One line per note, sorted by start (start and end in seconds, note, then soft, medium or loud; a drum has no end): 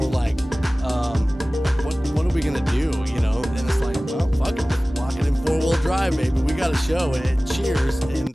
0.01 0.12 D#4 medium
0.01 shaker medium
0.12 0.45 C2 medium
0.12 4.16 A#2 medium
0.12 4.16 D3 medium
0.12 4.16 G3 medium
0.12 0.25 C4 medium
0.12 2.14 D4 medium
0.12 4.16 G4 medium
0.12 kick loud
0.12 mid tom medium
0.12 muted conga medium
0.12 shaker medium
0.26 kick medium
0.26 high conga loud
0.26 shaker soft
0.38 0.46 C4 medium
0.38 open hi-hat medium
0.38 muted conga soft
0.52 0.69 C2 loud
0.52 cross-stick medium
0.52 mid tom medium
0.52 low conga medium
0.52 shaker medium
0.63 0.71 C4 medium
0.63 kick loud
0.63 clap loud
0.63 muted conga soft
0.63 shaker medium
0.77 1.08 C2 medium
0.77 shaker soft
0.89 0.97 C4 medium
0.89 open hi-hat medium
0.89 muted conga soft
1.03 shaker medium
1.15 1.32 G1 loud
1.15 1.27 C4 medium
1.15 kick loud
1.15 low conga loud
1.15 shaker medium
1.27 1.39 C4 medium
1.27 muted conga soft
1.27 shaker soft
1.40 1.72 C2 loud
1.40 cross-stick loud
1.40 open hi-hat medium
1.40 low conga loud
1.53 1.64 A#4 medium
1.53 muted conga soft
1.53 shaker medium
1.65 kick loud
1.65 clap loud
1.65 high conga loud
1.65 shaker medium
1.78 2.10 C2 loud
1.78 1.90 C4 medium
1.78 cross-stick medium
1.78 muted conga medium
1.78 shaker soft
1.91 open hi-hat medium
2.04 2.15 D4 medium
2.04 high conga medium
2.04 shaker medium
2.16 2.48 C2 medium
2.16 4.18 C4 medium
2.16 2.29 C4 medium
2.16 kick loud
2.16 mid tom medium
2.16 muted conga medium
2.16 shaker medium
2.30 kick medium
2.30 high conga loud
2.30 shaker soft
2.41 2.49 C4 medium
2.41 open hi-hat medium
2.41 muted conga soft
2.55 2.72 C2 medium
2.55 cross-stick medium
2.55 shaker medium
2.67 2.74 C4 medium
2.67 kick loud
2.67 clap loud
2.67 muted conga soft
2.67 shaker medium
2.81 3.12 C2 medium
2.81 shaker soft
2.93 3.00 C4 medium
2.93 open hi-hat medium
2.93 muted conga soft
3.06 shaker medium
3.18 3.36 G1 loud
3.18 3.30 C4 medium
3.18 kick loud
3.18 high conga medium
3.18 low conga loud
3.18 shaker medium
3.31 3.42 C4 medium
3.31 muted conga medium
3.31 shaker soft
3.43 3.75 C2 loud
3.43 3.56 A#3 medium
3.43 cross-stick loud
3.43 open hi-hat medium
3.43 high conga medium
3.43 low conga loud
3.57 3.68 A#3 medium
3.57 muted conga soft
3.57 shaker medium
3.69 3.81 G4 medium
3.69 kick loud
3.69 clap loud
3.69 shaker medium
3.82 3.90 A#1 loud
3.82 3.94 C4 medium
3.82 cross-stick medium
3.82 muted conga soft
3.82 high conga medium
3.82 shaker soft
3.94 4.07 D4 medium
3.94 open hi-hat medium
3.94 high conga loud
3.94 low conga loud
4.07 4.18 A#4 medium
4.07 shaker medium
4.20 4.51 C2 loud
4.20 8.23 C3 medium
4.20 8.23 D#3 medium
4.20 8.23 A#3 medium
4.20 4.32 C4 medium
4.20 8.27 D4 medium
4.20 8.23 F4 medium
4.20 kick loud
4.20 mid tom medium
4.20 muted conga medium
4.20 shaker medium
4.33 kick medium
4.33 high conga loud
4.33 shaker soft
4.45 4.52 C4 medium
4.45 open hi-hat medium
4.45 muted conga soft
4.58 4.75 C2 loud
4.58 cross-stick medium
4.58 mid tom medium
4.58 low conga medium
4.58 shaker medium
4.71 4.78 C4 medium
4.71 kick loud
4.71 clap loud
4.71 muted conga soft
4.71 shaker medium
4.84 5.15 C2 medium
4.84 shaker soft
4.96 5.03 C4 medium
4.96 open hi-hat medium
4.96 muted conga soft
5.10 shaker medium
5.21 5.39 G1 loud
5.21 5.34 C4 medium
5.21 kick loud
5.21 low conga loud
5.21 shaker medium
5.35 5.46 C4 medium
5.35 muted conga soft
5.35 shaker soft
5.47 5.79 C2 loud
5.47 cross-stick medium
5.47 open hi-hat medium
5.47 low conga medium
5.60 5.71 A#4 medium
5.60 muted conga soft
5.60 shaker medium
5.72 kick loud
5.72 clap loud
5.72 high conga loud
5.72 shaker medium
5.85 6.17 C2 loud
5.85 5.97 C4 medium
5.85 cross-stick medium
5.85 muted conga soft
5.85 shaker soft
5.98 open hi-hat medium
6.11 6.22 D#4 medium
6.11 high conga medium
6.11 shaker medium
6.23 6.55 C2 loud
6.23 6.36 C4 medium
6.23 kick loud
6.23 mid tom medium
6.23 muted conga soft
6.23 shaker medium
6.36 kick medium
6.36 high conga loud
6.36 shaker soft
6.48 6.56 C4 medium
6.48 open hi-hat medium
6.48 muted conga soft
6.62 6.78 C2 loud
6.62 cross-stick medium
6.62 shaker medium
6.74 6.81 C4 medium
6.74 kick loud
6.74 clap loud
6.74 muted conga soft
6.74 shaker medium
6.87 7.18 C2 medium
6.87 shaker soft
6.99 7.07 C4 medium
6.99 open hi-hat medium
6.99 muted conga soft
7.13 shaker medium
7.25 7.42 G1 medium
7.25 7.37 C4 medium
7.25 kick loud
7.25 high conga medium
7.25 low conga loud
7.25 shaker medium
7.37 7.49 C4 medium
7.37 muted conga medium
7.37 shaker soft
7.50 7.82 C2 medium
7.50 cross-stick medium
7.50 open hi-hat medium
7.50 high conga medium
7.50 low conga loud
7.63 7.75 A#4 medium
7.63 muted conga soft
7.63 shaker medium
7.76 kick loud
7.76 clap loud
7.76 shaker medium
7.89 8.20 C2 loud
7.89 8.01 C4 medium
7.89 cross-stick medium
7.89 muted conga medium
7.89 shaker soft
8.01 open hi-hat medium
8.01 high conga loud
8.01 low conga loud
8.14 8.25 D#4 medium
8.14 shaker medium